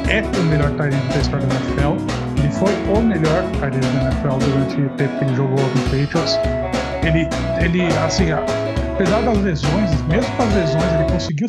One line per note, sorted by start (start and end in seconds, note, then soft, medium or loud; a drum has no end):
0.04 0.19 C#2 medium
0.04 0.32 E2 medium
0.04 0.61 E2 medium
0.04 0.32 B2 medium
0.04 0.24 E4 loud
0.04 kick loud
0.04 closed hi-hat medium
0.23 0.31 C#2 medium
0.23 0.33 F#4 loud
0.23 closed hi-hat medium
0.33 0.56 B1 medium
0.33 0.60 E2 medium
0.33 0.60 C#3 loud
0.33 0.51 E3 medium
0.33 0.52 G#3 medium
0.33 0.52 C#4 medium
0.33 0.51 E4 medium
0.33 0.78 G#4 loud
0.33 snare loud
0.33 closed hi-hat medium
0.52 0.63 C#4 soft
0.52 0.62 E4 medium
0.52 kick medium
0.52 closed hi-hat medium
0.62 0.85 B1 medium
0.62 0.89 E2 medium
0.62 0.90 B2 medium
0.62 1.19 B2 medium
0.62 kick loud
0.62 closed hi-hat medium
0.81 closed hi-hat medium
0.91 1.06 G#1 medium
0.91 1.18 E2 medium
0.91 1.19 C#3 medium
0.91 1.09 E3 medium
0.91 1.10 G#3 medium
0.91 1.10 C#4 medium
0.91 1.08 E4 loud
0.91 snare medium
1.09 1.18 B1 medium
1.09 1.21 C#4 medium
1.09 1.20 E4 medium
1.09 snare medium
1.20 1.44 B1 medium
1.20 1.77 B2 loud
1.20 1.48 B2 medium
1.20 1.48 F#3 medium
1.20 1.25 B3 medium
1.20 kick loud
1.20 closed hi-hat medium
1.39 1.67 C#4 loud
1.39 closed hi-hat medium
1.48 1.73 E2 loud
1.48 1.77 B2 medium
1.48 1.67 D#3 medium
1.48 1.68 G#3 medium
1.48 1.77 G#3 medium
1.48 1.68 B3 medium
1.48 1.66 F#4 medium
1.48 snare loud
1.48 closed hi-hat medium
1.68 1.80 B3 soft
1.68 1.73 C#4 medium
1.68 1.78 F#4 medium
1.68 kick medium
1.68 closed hi-hat medium
1.78 2.02 G#2 medium
1.78 2.06 B2 medium
1.78 2.07 C#3 medium
1.78 2.06 F#3 medium
1.78 2.09 D#4 loud
1.78 kick loud
1.78 closed hi-hat medium
1.98 closed hi-hat medium
2.07 2.31 B1 medium
2.07 2.35 B2 medium
2.07 2.36 B2 medium
2.07 2.35 G#3 medium
2.07 2.25 B3 medium
2.07 snare loud
2.07 closed hi-hat medium
2.27 closed hi-hat medium
2.35 2.52 A1 medium
2.35 2.63 A2 medium
2.35 2.93 A2 medium
2.35 2.64 E3 medium
2.35 2.57 C#4 loud
2.35 kick loud
2.35 closed hi-hat medium
2.55 2.64 F#2 medium
2.55 2.84 E4 loud
2.55 closed hi-hat medium
2.65 2.89 E2 loud
2.65 2.93 A2 medium
2.65 2.94 E3 medium
2.65 2.93 F#3 medium
2.65 2.94 A3 medium
2.65 2.94 C#4 medium
2.65 2.95 F#4 medium
2.65 snare loud
2.65 closed hi-hat medium
2.85 2.96 E4 loud
2.85 kick medium
2.85 closed hi-hat medium
2.94 3.51 E2 medium
2.94 3.18 E2 medium
2.94 3.22 A2 medium
2.94 3.22 E3 medium
2.94 3.25 F#4 loud
2.94 kick loud
2.94 closed hi-hat medium
3.14 closed hi-hat medium
3.24 3.39 C#2 medium
3.24 3.51 A2 medium
3.24 3.42 E3 medium
3.24 3.52 F#3 medium
3.24 3.42 A3 medium
3.24 3.43 C#4 medium
3.24 3.43 E4 loud
3.24 3.41 F#4 loud
3.24 snare loud
3.24 closed hi-hat medium
3.42 3.54 F#1 medium
3.42 3.54 C#4 soft
3.42 3.53 F#4 medium
3.42 closed hi-hat medium
3.53 3.77 E1 medium
3.53 3.80 E2 medium
3.53 4.10 E2 medium
3.53 3.81 B2 loud
3.53 3.72 G#3 loud
3.53 kick loud
3.53 closed hi-hat medium
3.72 4.00 B3 loud
3.72 closed hi-hat medium
3.81 4.05 A1 loud
3.81 4.09 E2 medium
3.81 4.10 C#3 medium
3.81 4.00 E3 medium
3.81 4.00 G#3 medium
3.81 4.01 C#4 medium
3.81 3.99 E4 medium
3.81 snare loud
3.81 closed hi-hat medium
4.01 4.31 B3 medium
4.01 4.12 C#4 soft
4.01 4.11 E4 medium
4.01 kick medium
4.01 closed hi-hat medium
4.11 4.35 A1 loud
4.11 4.38 A2 medium
4.11 4.67 A2 medium
4.11 4.38 E3 medium
4.11 kick loud
4.11 closed hi-hat medium
4.30 4.69 C#4 medium
4.30 closed hi-hat medium
4.40 4.64 D#2 medium
4.40 4.67 A2 medium
4.40 4.58 E3 loud
4.40 4.68 F#3 medium
4.40 4.58 A3 medium
4.40 4.59 C#4 loud
4.40 4.57 F#4 loud
4.40 snare loud
4.40 closed hi-hat medium
4.58 4.70 C#4 soft
4.58 4.69 F#4 medium
4.58 closed hi-hat medium
4.69 5.26 E2 medium
4.69 4.97 E2 medium
4.69 4.97 B2 medium
4.69 4.88 C#4 medium
4.88 4.97 B3 medium
4.98 5.26 E2 medium
4.98 5.26 C#3 medium
4.98 5.16 E3 medium
4.98 5.17 G#3 medium
4.98 5.17 B3 medium
4.98 5.17 C#4 medium
4.98 5.15 E4 medium
5.17 5.27 C#4 medium
5.17 5.28 C#4 medium
5.17 5.27 E4 medium
5.27 5.84 B2 medium
5.27 5.55 B2 medium
5.27 5.55 F#3 loud
5.27 5.75 D#4 medium
5.57 5.84 B2 medium
5.57 5.75 D#3 medium
5.57 5.84 G#3 medium
5.57 5.75 G#3 medium
5.57 5.75 B3 loud
5.57 5.74 F#4 loud
5.57 snare medium
5.75 5.87 B3 medium
5.75 5.85 F#4 medium
5.75 snare medium
5.86 6.09 E1 medium
5.86 6.42 E2 loud
5.86 kick loud
5.86 crash loud
6.14 6.38 A1 loud
6.14 6.33 E3 medium
6.14 6.33 G#3 medium
6.14 6.33 C#4 medium
6.14 6.32 E4 medium
6.14 6.30 G#4 medium
6.14 6.31 E5 medium
6.14 snare loud
6.14 open hi-hat medium
6.32 6.44 E4 medium
6.32 6.42 G#4 medium
6.32 6.43 E5 loud
6.36 6.45 C#4 soft
6.43 6.67 C#2 loud
6.43 7.00 B2 medium
6.43 6.61 G#4 medium
6.43 6.62 E5 medium
6.43 kick loud
6.43 open hi-hat soft
6.63 6.72 C#5 medium
6.63 6.73 F#5 medium
6.72 6.96 C#2 medium
6.72 6.91 E3 loud
6.72 6.91 G#3 loud
6.72 6.91 C#4 loud
6.72 6.90 E4 loud
6.72 6.91 C#5 medium
6.72 6.91 F#5 medium
6.72 snare loud
6.72 open hi-hat medium
6.91 7.03 C#4 medium
6.91 7.02 E4 medium
6.91 7.02 C#5 medium
6.91 7.02 F#5 medium
7.02 7.17 C#2 loud
7.02 7.58 E2 loud
7.02 7.59 E5 loud
7.02 kick loud
7.02 open hi-hat medium
7.21 7.29 C#2 loud
7.31 7.54 B1 loud
7.31 7.49 E3 medium
7.31 7.50 G#3 medium
7.31 7.50 C#4 medium
7.31 7.49 E4 medium
7.31 snare loud
7.31 open hi-hat medium
7.50 7.61 C#4 medium
7.50 7.60 E4 medium
7.60 7.83 B1 medium
7.60 8.17 B2 medium
7.60 kick loud
7.60 open hi-hat medium
7.79 7.87 C#5 medium
7.79 7.88 F#5 medium
7.88 8.04 G#1 medium
7.88 8.08 E3 medium
7.88 8.08 G#3 loud
7.88 8.08 C#4 loud
7.88 8.06 E4 loud
7.88 8.06 C#5 medium
7.88 8.07 F#5 loud
7.88 snare loud
7.88 open hi-hat medium
8.07 8.16 B1 medium
8.07 8.19 C#4 medium
8.07 8.18 E4 medium
8.07 8.17 C#5 medium
8.07 8.19 F#5 medium
8.18 8.41 E1 medium
8.18 8.74 E2 loud
8.18 8.35 G#4 medium
8.18 8.35 E5 medium
8.18 kick loud
8.18 open hi-hat medium
8.36 8.45 G#4 medium
8.36 8.46 E5 loud
8.47 8.71 A1 loud
8.47 8.65 E3 medium
8.47 8.65 G#3 medium
8.47 8.66 C#4 medium
8.47 8.64 E4 medium
8.47 8.64 G#4 medium
8.47 8.65 E5 medium
8.47 snare loud
8.47 open hi-hat medium
8.65 8.77 C#4 soft
8.65 8.74 E4 medium
8.65 8.76 E4 medium
8.65 8.75 C#5 medium
8.75 8.99 C#2 loud
8.75 9.33 B2 loud
8.75 8.93 E4 medium
8.75 8.94 C#5 medium
8.75 kick loud
8.75 open hi-hat medium
8.95 9.05 E4 medium
8.95 9.05 C#5 medium
9.05 9.28 C#2 loud
9.05 9.23 E3 medium
9.05 9.24 G#3 medium
9.05 9.24 C#4 loud
9.05 9.24 E4 loud
9.05 9.34 G#4 loud
9.05 snare loud
9.25 9.36 C#4 soft
9.25 9.35 E4 medium
9.34 9.49 C#2 loud
9.34 9.91 E2 loud
9.34 kick loud
9.34 open hi-hat soft
9.53 9.61 C#2 medium
9.63 9.86 B1 loud
9.63 9.82 E3 medium
9.63 9.82 G#3 medium
9.63 9.83 C#4 medium
9.63 9.81 E4 medium
9.63 snare loud
9.63 open hi-hat medium
9.82 9.93 C#4 soft
9.82 9.92 E4 medium
9.92 10.15 B1 medium
9.92 10.49 B2 medium
9.92 kick loud
9.92 open hi-hat medium
10.09 10.20 C#5 loud
10.09 10.20 F#5 loud
10.09 kick medium
10.20 10.36 G#1 medium
10.20 10.40 E3 loud
10.20 10.40 G#3 medium
10.20 10.40 C#4 loud
10.20 10.38 E4 loud
10.20 10.39 C#5 medium
10.20 10.40 F#5 medium
10.20 snare medium
10.39 10.48 G#1 medium
10.39 10.51 C#4 soft
10.39 10.50 E4 medium
10.39 10.50 C#5 medium
10.39 10.51 F#5 medium
10.39 snare loud
10.50 10.73 A1 medium
10.50 11.07 A2 medium
10.50 10.68 G4 medium
10.50 10.69 E5 loud
10.50 kick loud
10.50 open hi-hat medium
10.50 crash medium
10.69 10.79 G4 medium
10.69 10.80 E5 medium
10.78 11.02 C#2 loud
10.78 10.97 E3 medium
10.78 10.97 A3 medium
10.78 10.98 C#4 medium
10.78 10.96 F#4 medium
10.78 10.97 G4 medium
10.78 10.99 E5 loud
10.78 snare loud
10.78 open hi-hat medium
10.97 11.09 C#4 medium
10.97 11.08 E4 medium
10.97 11.08 F#4 medium
10.97 11.08 C#5 medium
11.08 11.29 E2 medium
11.08 11.29 F#2 loud
11.08 11.26 E4 medium
11.08 11.27 C#5 medium
11.08 kick loud
11.08 open hi-hat medium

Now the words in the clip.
é o melhor tight da história da NFL. Ele foi o melhor tight da NFL durante o tempo que ele jogou no Patriots. Ele, ele assim, apesar das lesões, mesmo com as lesões, ele conseguiu